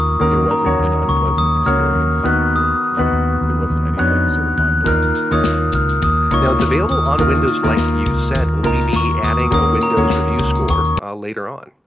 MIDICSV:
0, 0, Header, 1, 5, 480
1, 0, Start_track
1, 0, Key_signature, -6, "minor"
1, 0, Tempo, 582524
1, 168, Time_signature, 4, 2, 24, 8
1, 9057, End_track
2, 0, Start_track
2, 0, Title_t, "Glockenspiel"
2, 0, Program_c, 0, 9
2, 0, Note_on_c, 0, 87, 70
2, 164, Note_off_c, 0, 87, 0
2, 174, Note_on_c, 0, 87, 70
2, 394, Note_off_c, 0, 87, 0
2, 419, Note_on_c, 0, 82, 79
2, 897, Note_on_c, 0, 85, 76
2, 908, Note_off_c, 0, 82, 0
2, 1116, Note_off_c, 0, 85, 0
2, 1139, Note_on_c, 0, 87, 81
2, 1372, Note_on_c, 0, 89, 88
2, 1380, Note_off_c, 0, 87, 0
2, 1860, Note_on_c, 0, 90, 78
2, 1864, Note_off_c, 0, 89, 0
2, 2101, Note_off_c, 0, 90, 0
2, 2107, Note_on_c, 0, 87, 80
2, 3024, Note_off_c, 0, 87, 0
2, 3289, Note_on_c, 0, 90, 80
2, 3762, Note_off_c, 0, 90, 0
2, 3772, Note_on_c, 0, 90, 73
2, 3879, Note_off_c, 0, 90, 0
2, 4017, Note_on_c, 0, 89, 85
2, 4360, Note_off_c, 0, 89, 0
2, 4387, Note_on_c, 0, 87, 67
2, 4706, Note_off_c, 0, 87, 0
2, 4741, Note_on_c, 0, 89, 80
2, 4975, Note_on_c, 0, 87, 80
2, 4981, Note_off_c, 0, 89, 0
2, 5195, Note_off_c, 0, 87, 0
2, 5223, Note_on_c, 0, 85, 81
2, 5699, Note_on_c, 0, 87, 69
2, 5709, Note_off_c, 0, 85, 0
2, 5804, Note_off_c, 0, 87, 0
2, 5941, Note_on_c, 0, 89, 73
2, 7140, Note_on_c, 0, 82, 76
2, 7170, Note_off_c, 0, 89, 0
2, 7357, Note_off_c, 0, 82, 0
2, 7385, Note_on_c, 0, 85, 80
2, 7616, Note_on_c, 0, 87, 70
2, 7623, Note_off_c, 0, 85, 0
2, 7852, Note_off_c, 0, 87, 0
2, 7862, Note_on_c, 0, 87, 78
2, 8078, Note_off_c, 0, 87, 0
2, 8098, Note_on_c, 0, 82, 74
2, 8820, Note_on_c, 0, 85, 78
2, 8834, Note_off_c, 0, 82, 0
2, 9057, Note_off_c, 0, 85, 0
2, 9057, End_track
3, 0, Start_track
3, 0, Title_t, "Grand piano"
3, 0, Program_c, 1, 0
3, 0, Control_c, 1, 64, 127
3, 0, Note_on_c, 1, 58, 60
3, 0, Note_on_c, 1, 63, 56
3, 0, Note_on_c, 1, 65, 55
3, 0, Note_on_c, 1, 70, 66
3, 159, Note_off_c, 1, 58, 0
3, 159, Note_on_c, 1, 58, 64
3, 164, Note_on_c, 1, 51, 57
3, 164, Note_on_c, 1, 61, 50
3, 166, Note_on_c, 1, 66, 49
3, 173, Note_off_c, 1, 70, 0
3, 173, Note_on_c, 1, 70, 71
3, 179, Control_c, 1, 64, 0
3, 180, Note_off_c, 1, 65, 0
3, 185, Note_off_c, 1, 63, 0
3, 313, Control_c, 1, 64, 127
3, 462, Note_off_c, 1, 58, 0
3, 464, Note_off_c, 1, 61, 0
3, 466, Note_off_c, 1, 66, 0
3, 469, Note_off_c, 1, 70, 0
3, 532, Note_on_c, 1, 58, 64
3, 538, Note_on_c, 1, 61, 59
3, 541, Note_on_c, 1, 66, 65
3, 546, Note_on_c, 1, 73, 80
3, 853, Note_off_c, 1, 51, 0
3, 1214, Note_off_c, 1, 58, 0
3, 1218, Note_off_c, 1, 61, 0
3, 1219, Note_off_c, 1, 66, 0
3, 1221, Note_off_c, 1, 73, 0
3, 1366, Note_on_c, 1, 58, 64
3, 1372, Note_on_c, 1, 61, 56
3, 1374, Note_on_c, 1, 66, 56
3, 1380, Note_on_c, 1, 73, 72
3, 1841, Note_on_c, 1, 59, 60
3, 1842, Note_off_c, 1, 66, 0
3, 1847, Note_off_c, 1, 58, 0
3, 1847, Note_on_c, 1, 63, 56
3, 1850, Note_off_c, 1, 61, 0
3, 1850, Note_on_c, 1, 51, 52
3, 1853, Note_on_c, 1, 71, 63
3, 1854, Note_off_c, 1, 73, 0
3, 1854, Note_on_c, 1, 66, 57
3, 1859, Control_c, 1, 64, 0
3, 2014, Control_c, 1, 64, 127
3, 2332, Note_off_c, 1, 59, 0
3, 2335, Note_off_c, 1, 63, 0
3, 2338, Note_off_c, 1, 71, 0
3, 2339, Note_off_c, 1, 66, 0
3, 2448, Note_on_c, 1, 59, 66
3, 2453, Note_on_c, 1, 63, 57
3, 2458, Note_on_c, 1, 66, 61
3, 2465, Note_on_c, 1, 71, 72
3, 2536, Note_off_c, 1, 51, 0
3, 3132, Note_off_c, 1, 59, 0
3, 3135, Note_off_c, 1, 63, 0
3, 3137, Note_off_c, 1, 66, 0
3, 3141, Note_off_c, 1, 71, 0
3, 3274, Note_on_c, 1, 59, 60
3, 3281, Note_on_c, 1, 62, 44
3, 3282, Note_on_c, 1, 66, 56
3, 3291, Note_on_c, 1, 73, 67
3, 3336, Note_on_c, 1, 63, 57
3, 3344, Note_off_c, 1, 62, 0
3, 3878, Note_off_c, 1, 59, 0
3, 3882, Note_off_c, 1, 66, 0
3, 3886, Note_off_c, 1, 73, 0
3, 3909, Note_off_c, 1, 63, 0
3, 3990, Note_on_c, 1, 58, 59
3, 3999, Note_on_c, 1, 51, 48
3, 3999, Note_on_c, 1, 63, 54
3, 4000, Note_on_c, 1, 65, 51
3, 4009, Note_on_c, 1, 70, 68
3, 4019, Control_c, 1, 64, 0
3, 4173, Control_c, 1, 64, 127
3, 4297, Note_off_c, 1, 58, 0
3, 4302, Note_off_c, 1, 63, 0
3, 4302, Note_off_c, 1, 65, 0
3, 4307, Note_off_c, 1, 70, 0
3, 4373, Note_on_c, 1, 58, 64
3, 4378, Note_on_c, 1, 63, 63
3, 4380, Note_on_c, 1, 65, 55
3, 4387, Note_on_c, 1, 73, 70
3, 4690, Note_off_c, 1, 51, 0
3, 5055, Note_off_c, 1, 58, 0
3, 5057, Note_off_c, 1, 63, 0
3, 5058, Note_off_c, 1, 65, 0
3, 5062, Note_off_c, 1, 73, 0
3, 5197, Note_on_c, 1, 58, 66
3, 5202, Note_on_c, 1, 63, 60
3, 5206, Note_on_c, 1, 65, 57
3, 5211, Note_on_c, 1, 73, 70
3, 5799, Note_off_c, 1, 58, 0
3, 5801, Note_off_c, 1, 63, 0
3, 5804, Note_off_c, 1, 65, 0
3, 5806, Note_off_c, 1, 73, 0
3, 5917, Note_on_c, 1, 58, 57
3, 5921, Note_on_c, 1, 63, 58
3, 5923, Note_on_c, 1, 51, 50
3, 5927, Note_on_c, 1, 65, 59
3, 5930, Note_on_c, 1, 70, 66
3, 6221, Note_off_c, 1, 58, 0
3, 6223, Note_off_c, 1, 63, 0
3, 6226, Note_off_c, 1, 65, 0
3, 6227, Note_off_c, 1, 70, 0
3, 6288, Note_on_c, 1, 58, 67
3, 6290, Note_on_c, 1, 63, 58
3, 6294, Note_on_c, 1, 65, 59
3, 6298, Note_on_c, 1, 70, 73
3, 6612, Note_off_c, 1, 51, 0
3, 6972, Note_off_c, 1, 58, 0
3, 6973, Note_off_c, 1, 63, 0
3, 6975, Note_off_c, 1, 65, 0
3, 6977, Note_off_c, 1, 70, 0
3, 7113, Note_on_c, 1, 58, 67
3, 7117, Note_on_c, 1, 63, 60
3, 7120, Note_on_c, 1, 65, 58
3, 7125, Note_on_c, 1, 70, 75
3, 7717, Note_off_c, 1, 58, 0
3, 7719, Note_off_c, 1, 63, 0
3, 7720, Note_off_c, 1, 65, 0
3, 7723, Note_off_c, 1, 70, 0
3, 7833, Note_on_c, 1, 58, 66
3, 7837, Note_on_c, 1, 61, 55
3, 7839, Note_on_c, 1, 51, 55
3, 7841, Note_on_c, 1, 66, 56
3, 7847, Note_on_c, 1, 70, 67
3, 7859, Control_c, 1, 64, 0
3, 7996, Control_c, 1, 64, 127
3, 8138, Note_off_c, 1, 58, 0
3, 8140, Note_off_c, 1, 61, 0
3, 8142, Note_off_c, 1, 66, 0
3, 8145, Note_off_c, 1, 70, 0
3, 8210, Note_on_c, 1, 58, 70
3, 8216, Note_on_c, 1, 61, 63
3, 8223, Note_on_c, 1, 66, 60
3, 8225, Note_on_c, 1, 73, 75
3, 8530, Note_off_c, 1, 51, 0
3, 8893, Note_off_c, 1, 58, 0
3, 8896, Note_off_c, 1, 61, 0
3, 8899, Note_off_c, 1, 66, 0
3, 8900, Note_off_c, 1, 73, 0
3, 9057, End_track
4, 0, Start_track
4, 0, Title_t, "Fingered electric bass"
4, 0, Program_c, 2, 33
4, 0, Note_on_c, 2, 39, 82
4, 126, Note_off_c, 2, 39, 0
4, 169, Note_on_c, 2, 39, 85
4, 366, Note_off_c, 2, 39, 0
4, 543, Note_on_c, 2, 39, 69
4, 629, Note_off_c, 2, 39, 0
4, 649, Note_on_c, 2, 39, 68
4, 845, Note_off_c, 2, 39, 0
4, 890, Note_on_c, 2, 37, 72
4, 1086, Note_off_c, 2, 37, 0
4, 1127, Note_on_c, 2, 39, 89
4, 1324, Note_off_c, 2, 39, 0
4, 1368, Note_on_c, 2, 37, 74
4, 1565, Note_off_c, 2, 37, 0
4, 1606, Note_on_c, 2, 39, 88
4, 1804, Note_off_c, 2, 39, 0
4, 1847, Note_on_c, 2, 39, 74
4, 2241, Note_off_c, 2, 39, 0
4, 2465, Note_on_c, 2, 39, 69
4, 2550, Note_off_c, 2, 39, 0
4, 2571, Note_on_c, 2, 39, 77
4, 2766, Note_off_c, 2, 39, 0
4, 2811, Note_on_c, 2, 39, 70
4, 3006, Note_off_c, 2, 39, 0
4, 3048, Note_on_c, 2, 39, 92
4, 3245, Note_off_c, 2, 39, 0
4, 3292, Note_on_c, 2, 41, 67
4, 3532, Note_off_c, 2, 41, 0
4, 3532, Note_on_c, 2, 39, 82
4, 3727, Note_off_c, 2, 39, 0
4, 3770, Note_on_c, 2, 39, 71
4, 3966, Note_off_c, 2, 39, 0
4, 4006, Note_on_c, 2, 39, 70
4, 4203, Note_off_c, 2, 39, 0
4, 4380, Note_on_c, 2, 39, 74
4, 4467, Note_off_c, 2, 39, 0
4, 4491, Note_on_c, 2, 39, 73
4, 4686, Note_off_c, 2, 39, 0
4, 4722, Note_on_c, 2, 37, 75
4, 4921, Note_off_c, 2, 37, 0
4, 4965, Note_on_c, 2, 39, 83
4, 5163, Note_off_c, 2, 39, 0
4, 5199, Note_on_c, 2, 37, 69
4, 5399, Note_off_c, 2, 37, 0
4, 5447, Note_on_c, 2, 39, 86
4, 5644, Note_off_c, 2, 39, 0
4, 5688, Note_on_c, 2, 39, 77
4, 5885, Note_off_c, 2, 39, 0
4, 5924, Note_on_c, 2, 39, 75
4, 6122, Note_off_c, 2, 39, 0
4, 6298, Note_on_c, 2, 39, 74
4, 6386, Note_off_c, 2, 39, 0
4, 6407, Note_on_c, 2, 39, 76
4, 6604, Note_off_c, 2, 39, 0
4, 6646, Note_on_c, 2, 37, 68
4, 6843, Note_off_c, 2, 37, 0
4, 6885, Note_on_c, 2, 39, 85
4, 7083, Note_off_c, 2, 39, 0
4, 7121, Note_on_c, 2, 37, 74
4, 7320, Note_off_c, 2, 37, 0
4, 7363, Note_on_c, 2, 39, 85
4, 7562, Note_off_c, 2, 39, 0
4, 7605, Note_on_c, 2, 39, 83
4, 7803, Note_off_c, 2, 39, 0
4, 7845, Note_on_c, 2, 39, 80
4, 8042, Note_off_c, 2, 39, 0
4, 8216, Note_on_c, 2, 39, 76
4, 8304, Note_off_c, 2, 39, 0
4, 8324, Note_on_c, 2, 39, 80
4, 8522, Note_off_c, 2, 39, 0
4, 8564, Note_on_c, 2, 37, 78
4, 8762, Note_off_c, 2, 37, 0
4, 8804, Note_on_c, 2, 39, 90
4, 9002, Note_off_c, 2, 39, 0
4, 9057, End_track
5, 0, Start_track
5, 0, Title_t, "Drums"
5, 4005, Note_on_c, 9, 42, 66
5, 4006, Note_on_c, 9, 36, 79
5, 4087, Note_off_c, 9, 42, 0
5, 4088, Note_off_c, 9, 36, 0
5, 4140, Note_on_c, 9, 42, 29
5, 4222, Note_off_c, 9, 42, 0
5, 4244, Note_on_c, 9, 42, 54
5, 4326, Note_off_c, 9, 42, 0
5, 4378, Note_on_c, 9, 42, 44
5, 4461, Note_off_c, 9, 42, 0
5, 4481, Note_on_c, 9, 38, 85
5, 4564, Note_off_c, 9, 38, 0
5, 4715, Note_on_c, 9, 42, 80
5, 4724, Note_on_c, 9, 36, 86
5, 4797, Note_off_c, 9, 42, 0
5, 4806, Note_off_c, 9, 36, 0
5, 4855, Note_on_c, 9, 42, 49
5, 4937, Note_off_c, 9, 42, 0
5, 4959, Note_on_c, 9, 42, 83
5, 4965, Note_on_c, 9, 36, 86
5, 5041, Note_off_c, 9, 42, 0
5, 5048, Note_off_c, 9, 36, 0
5, 5201, Note_on_c, 9, 36, 69
5, 5201, Note_on_c, 9, 42, 64
5, 5283, Note_off_c, 9, 36, 0
5, 5283, Note_off_c, 9, 42, 0
5, 5337, Note_on_c, 9, 42, 41
5, 5419, Note_off_c, 9, 42, 0
5, 5436, Note_on_c, 9, 38, 85
5, 5519, Note_off_c, 9, 38, 0
5, 5570, Note_on_c, 9, 42, 28
5, 5653, Note_off_c, 9, 42, 0
5, 5677, Note_on_c, 9, 42, 51
5, 5759, Note_off_c, 9, 42, 0
5, 5812, Note_on_c, 9, 42, 41
5, 5894, Note_off_c, 9, 42, 0
5, 5919, Note_on_c, 9, 42, 68
5, 5923, Note_on_c, 9, 36, 82
5, 6001, Note_off_c, 9, 42, 0
5, 6006, Note_off_c, 9, 36, 0
5, 6057, Note_on_c, 9, 42, 29
5, 6140, Note_off_c, 9, 42, 0
5, 6162, Note_on_c, 9, 42, 57
5, 6244, Note_off_c, 9, 42, 0
5, 6297, Note_on_c, 9, 42, 42
5, 6380, Note_off_c, 9, 42, 0
5, 6403, Note_on_c, 9, 38, 87
5, 6485, Note_off_c, 9, 38, 0
5, 6638, Note_on_c, 9, 42, 75
5, 6644, Note_on_c, 9, 36, 80
5, 6720, Note_off_c, 9, 42, 0
5, 6727, Note_off_c, 9, 36, 0
5, 6775, Note_on_c, 9, 42, 51
5, 6857, Note_off_c, 9, 42, 0
5, 6877, Note_on_c, 9, 42, 81
5, 6884, Note_on_c, 9, 36, 78
5, 6960, Note_off_c, 9, 42, 0
5, 6967, Note_off_c, 9, 36, 0
5, 7121, Note_on_c, 9, 36, 69
5, 7122, Note_on_c, 9, 42, 61
5, 7203, Note_off_c, 9, 36, 0
5, 7204, Note_off_c, 9, 42, 0
5, 7259, Note_on_c, 9, 42, 46
5, 7341, Note_off_c, 9, 42, 0
5, 7359, Note_on_c, 9, 38, 85
5, 7441, Note_off_c, 9, 38, 0
5, 7494, Note_on_c, 9, 42, 28
5, 7577, Note_off_c, 9, 42, 0
5, 7605, Note_on_c, 9, 42, 48
5, 7606, Note_on_c, 9, 38, 29
5, 7688, Note_off_c, 9, 38, 0
5, 7688, Note_off_c, 9, 42, 0
5, 7739, Note_on_c, 9, 42, 43
5, 7821, Note_off_c, 9, 42, 0
5, 7843, Note_on_c, 9, 42, 63
5, 7845, Note_on_c, 9, 36, 88
5, 7925, Note_off_c, 9, 42, 0
5, 7927, Note_off_c, 9, 36, 0
5, 8086, Note_on_c, 9, 42, 56
5, 8168, Note_off_c, 9, 42, 0
5, 8215, Note_on_c, 9, 42, 43
5, 8298, Note_off_c, 9, 42, 0
5, 8324, Note_on_c, 9, 38, 92
5, 8406, Note_off_c, 9, 38, 0
5, 8560, Note_on_c, 9, 42, 74
5, 8565, Note_on_c, 9, 36, 91
5, 8642, Note_off_c, 9, 42, 0
5, 8648, Note_off_c, 9, 36, 0
5, 8696, Note_on_c, 9, 42, 50
5, 8779, Note_off_c, 9, 42, 0
5, 8802, Note_on_c, 9, 42, 78
5, 8807, Note_on_c, 9, 36, 80
5, 8885, Note_off_c, 9, 42, 0
5, 8889, Note_off_c, 9, 36, 0
5, 8938, Note_on_c, 9, 42, 29
5, 9021, Note_off_c, 9, 42, 0
5, 9057, End_track
0, 0, End_of_file